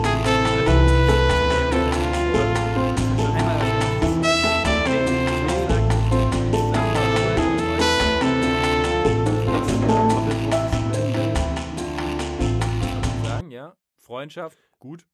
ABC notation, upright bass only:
X:1
M:4/4
L:1/8
Q:1/4=143
K:Am
V:1 name="Upright bass" clef=bass
A,,,3 C,,3 D,,2- | D,,3 A,,,3 A,,,2- | A,,,3 E,,3 D,,2- | D,,3 A,,,3 A,,,2- |
A,,,3 E,,3 D,,2- | D,,3 A,,,2 ^G,,, A,,,2- | A,,,3 A,,3 D,,2- | D,,3 A,,,2 ^G,,, A,,,2 |]